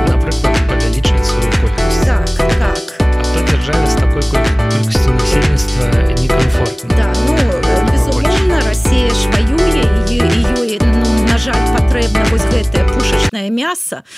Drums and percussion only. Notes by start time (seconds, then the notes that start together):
0.07 kick, closed hi-hat, shaker
0.20 shaker
0.32 open hi-hat
0.44 closed hi-hat, high woodblock, shaker
0.55 kick, clap, closed hi-hat, shaker
0.69 shaker
0.80 open hi-hat
0.93 closed hi-hat, shaker
1.05 kick, closed hi-hat, shaker
1.17 closed hi-hat, shaker
1.29 open hi-hat, high woodblock
1.42 closed hi-hat, shaker
1.53 kick, clap, closed hi-hat, shaker
1.66 closed hi-hat, shaker
1.78 open hi-hat
1.91 closed hi-hat, shaker
2.02 kick, closed hi-hat, shaker
2.16 shaker
2.27 open hi-hat
2.40 closed hi-hat, high woodblock, shaker
2.51 kick, clap, closed hi-hat, shaker
2.64 shaker
2.75 open hi-hat
2.88 closed hi-hat, shaker
3.00 kick, closed hi-hat, shaker
3.13 closed hi-hat, shaker
3.24 open hi-hat
3.37 closed hi-hat, shaker
3.48 kick, clap, closed hi-hat, shaker
3.61 closed hi-hat, shaker
3.73 open hi-hat, high woodblock
3.86 closed hi-hat, shaker
3.97 kick, closed hi-hat, shaker
4.11 shaker
4.22 open hi-hat
4.34 closed hi-hat, high woodblock, shaker
4.46 kick, clap, closed hi-hat, shaker
4.59 shaker
4.71 open hi-hat
4.83 closed hi-hat, shaker
4.95 kick, closed hi-hat, shaker
5.08 closed hi-hat, high woodblock, shaker
5.19 open hi-hat, high woodblock
5.32 closed hi-hat, shaker
5.43 kick, clap, closed hi-hat, shaker
5.56 closed hi-hat, shaker
5.68 open hi-hat
5.81 closed hi-hat, shaker
5.92 kick, closed hi-hat, shaker
6.06 shaker
6.17 open hi-hat
6.30 closed hi-hat, high woodblock, shaker
6.41 kick, clap, closed hi-hat, shaker
6.54 shaker
6.66 open hi-hat
6.78 closed hi-hat, shaker
6.90 kick, closed hi-hat, shaker
7.03 closed hi-hat, shaker
7.14 open hi-hat
7.27 closed hi-hat, shaker
7.38 kick, clap, closed hi-hat, shaker
7.52 closed hi-hat, shaker
7.63 open hi-hat, high woodblock
7.76 closed hi-hat, shaker
7.88 kick, closed hi-hat, shaker
8.01 shaker
8.12 open hi-hat
8.25 closed hi-hat, high woodblock, shaker
8.36 kick, clap, closed hi-hat, shaker
8.50 shaker
8.61 open hi-hat
8.74 closed hi-hat, shaker
8.85 kick, closed hi-hat, shaker
8.98 closed hi-hat, shaker
9.10 open hi-hat, high woodblock
9.22 closed hi-hat, shaker
9.33 kick, clap, closed hi-hat, shaker
9.47 closed hi-hat, shaker
9.58 open hi-hat
9.71 closed hi-hat, shaker
9.83 kick, closed hi-hat, shaker
9.96 shaker
10.07 open hi-hat
10.20 closed hi-hat, high woodblock, shaker
10.31 kick, clap, closed hi-hat, shaker
10.45 shaker
10.56 open hi-hat
10.69 closed hi-hat, shaker
10.80 kick, closed hi-hat, shaker
10.93 closed hi-hat, shaker
11.05 open hi-hat
11.17 closed hi-hat, shaker
11.28 kick, clap, closed hi-hat, shaker
11.42 closed hi-hat, shaker
11.53 open hi-hat, high woodblock
11.66 closed hi-hat, shaker
11.78 kick, closed hi-hat, shaker
11.91 closed hi-hat, shaker
12.02 open hi-hat
12.15 closed hi-hat, high woodblock, shaker
12.26 kick, clap, closed hi-hat, shaker
12.39 closed hi-hat, shaker
12.51 kick, open hi-hat
12.64 closed hi-hat, shaker
12.75 kick, closed hi-hat, shaker
12.88 closed hi-hat, high woodblock, shaker
13.00 open hi-hat, high woodblock
13.13 closed hi-hat, shaker
13.24 kick, clap, closed hi-hat, shaker